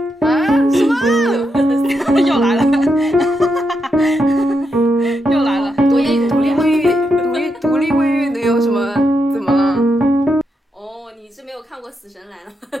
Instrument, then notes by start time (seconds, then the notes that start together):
grand piano
0.22 D#4
0.48 C#4
1.01 A#3
1.55 C#4
2.08 C#4
2.34 A#3
2.60 C#4
2.87 D#4
3.13 F4
3.40 F4
3.93 D#4
4.20 C#4
4.73 A#3
5.26 C#4
5.78 C#4
6.05 A#3
6.31 C#4
6.58 D#4
6.84 F4
7.11 F4
7.64 D#4
7.90 C#4
8.43 A#3
8.96 C#4
9.48 C#4
9.75 A#3
10.01 C#4
10.27 D#4